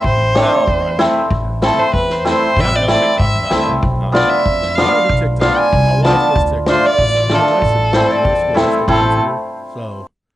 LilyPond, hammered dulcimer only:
\new Staff \with { instrumentName = "Hammered dulcimer" } { \time 2/4 \key a \minor \tempo 4 = 95 r8 <a c' d'>16 r8. <a c' e'>16 r16 | r8 <a c' e'>16 r8. <a c' e'>16 r16 | r8 <a c' e'>16 r8. <a c' e'>16 r16 | r8 <b d' f'>16 r8. <b d' f'>16 r16 |
r8 <b d' f'>16 r8. <b d' f'>16 r16 | r8 <a d' f'>16 r8. <a d' f'>16 r16 | r8 <a c' e'>16 r8. <a c' e'>16 r16 | <a c' e'>8 r4. | }